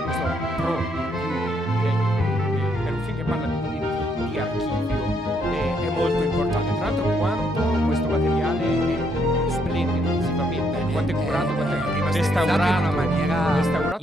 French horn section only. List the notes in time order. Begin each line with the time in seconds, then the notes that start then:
3.26 A#3
3.62 D#4
3.80 G4
4.17 F4
4.34 D#4
4.69 C#4
4.88 D#4
5.42 C4
5.78 F4
5.96 A4
6.31 F4
6.50 D#4
6.85 C#4
7.02 D#4
7.55 A#3
7.89 D#4
8.09 G4
8.43 F4
8.59 E4
8.96 G4
9.14 A#4
9.50 G4
9.67 C4
10.03 F4
10.20 G#4
10.58 D#4
10.75 C4
10.93 C#4
11.11 D#4
11.30 D4
11.49 C4
11.66 F4
11.84 D4
12.02 C4
12.21 B3
12.38 B3
12.56 A3
12.76 B3
12.93 D4
13.46 D4
13.63 C4
13.82 F4